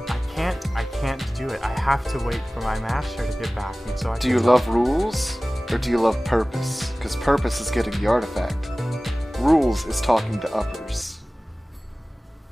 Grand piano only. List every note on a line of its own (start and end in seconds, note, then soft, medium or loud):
0.08 0.32 D4 medium
0.08 0.33 F#4 medium
0.08 0.33 A4 medium
0.08 0.33 B4 loud
0.37 0.84 E4 loud
0.37 0.84 G4 medium
0.37 0.84 A4 medium
0.37 0.85 C5 loud
0.93 1.17 E4 medium
0.93 1.17 G4 medium
0.93 1.17 A4 medium
0.93 1.17 C5 medium
1.21 1.45 E4 medium
1.21 1.45 G4 medium
1.21 1.45 A4 medium
1.21 1.45 D5 medium
1.49 1.73 E4 medium
1.49 1.73 G4 medium
1.49 1.73 A4 medium
1.49 1.73 C5 medium
1.77 2.01 E4 medium
1.77 2.01 G4 medium
1.77 2.01 A4 medium
1.77 2.01 C5 medium
2.05 2.29 E4 loud
2.05 2.29 G4 medium
2.05 2.29 A4 medium
2.05 2.29 C5 loud
2.33 2.57 E4 loud
2.33 2.57 G4 medium
2.33 2.57 A4 medium
2.33 2.57 C5 loud
2.61 2.85 E4 medium
2.61 2.85 G4 medium
2.61 2.85 A4 medium
2.61 2.85 C5 medium
2.89 3.13 D4 loud
2.89 3.13 F#4 medium
2.89 3.13 G4 medium
2.89 3.13 B4 loud
3.17 3.41 D4 medium
3.17 3.41 F#4 medium
3.17 3.41 G4 medium
3.17 3.41 D5 medium
3.45 3.69 D4 medium
3.45 3.69 F#4 medium
3.45 3.69 G4 medium
3.45 3.69 B4 medium
3.73 3.97 D4 medium
3.73 3.97 F#4 medium
3.73 3.97 G4 medium
3.73 3.97 B4 medium
4.01 4.25 D4 medium
4.01 4.25 F#4 medium
4.01 4.25 G4 medium
4.01 4.25 A4 medium
4.29 4.53 D4 medium
4.29 4.53 F#4 medium
4.29 4.53 G4 medium
4.29 4.53 A4 loud
4.57 4.81 D4 loud
4.57 4.81 F#4 medium
4.57 4.81 G4 medium
4.57 4.81 D5 loud
4.85 5.09 D4 medium
4.85 5.09 F#4 medium
4.85 5.09 G4 medium
4.85 5.09 B4 loud
5.13 5.37 C4 loud
5.13 5.37 E4 medium
5.13 5.37 G4 medium
5.13 5.37 B4 loud
5.41 5.65 C4 medium
5.41 5.65 E4 medium
5.41 5.65 G4 medium
5.41 5.65 A4 medium
5.69 5.93 C4 medium
5.69 5.93 E4 medium
5.69 5.93 G4 medium
5.69 5.93 B4 medium
5.97 6.21 C4 medium
5.97 6.21 E4 medium
5.97 6.21 G4 medium
5.97 6.21 C5 medium
6.25 6.49 C4 medium
6.25 6.49 E4 medium
6.25 6.49 G4 medium
6.25 6.50 B4 medium
6.53 6.77 C4 loud
6.53 6.77 E4 medium
6.53 6.77 G4 medium
6.53 6.78 B4 loud
6.81 7.05 C4 loud
6.81 7.05 E4 medium
6.81 7.06 G4 medium
6.81 7.06 B4 loud
7.10 7.57 D4 medium
7.10 7.57 F#4 medium
7.10 7.57 A4 medium
7.10 7.58 B4 medium
7.65 7.89 D4 medium
7.65 7.90 F#4 medium
7.65 7.90 A4 medium
7.65 7.90 B4 medium
7.93 8.17 D4 medium
7.93 8.18 F#4 medium
7.93 8.18 A4 medium
7.93 8.18 B4 medium
8.22 8.46 D4 medium
8.22 8.46 F#4 medium
8.22 8.46 A4 medium
8.22 8.46 B4 medium
8.50 8.74 D4 medium
8.50 8.74 F#4 medium
8.50 8.74 A4 medium
8.50 8.74 B4 medium
8.78 9.02 D4 loud
8.78 9.02 F#4 medium
8.78 9.02 A4 medium
8.78 9.02 B4 loud
9.06 9.30 D4 loud
9.06 9.30 F#4 medium
9.06 9.30 A4 medium
9.06 9.30 D5 loud
9.34 9.81 E4 loud
9.34 9.82 G4 medium
9.34 9.82 A4 medium
9.34 9.82 C5 loud
9.90 10.14 E4 medium
9.90 10.14 G4 medium
9.90 10.14 A4 medium
9.90 10.14 C5 medium
10.18 10.42 E4 medium
10.18 10.42 G4 medium
10.18 10.42 A4 medium
10.18 10.42 C5 medium
10.46 10.70 E4 medium
10.46 10.70 G4 medium
10.46 10.70 A4 medium
10.46 10.70 D5 medium
10.74 10.98 E4 medium
10.74 10.98 G4 medium
10.74 10.98 A4 medium
10.74 10.98 C5 medium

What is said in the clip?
I can't I can't do it. I have to wait for my master to get back, and so I. Do can you tell- love rules or do you love purpose? Because purpose is getting the artifact. Rules is talking to uppers.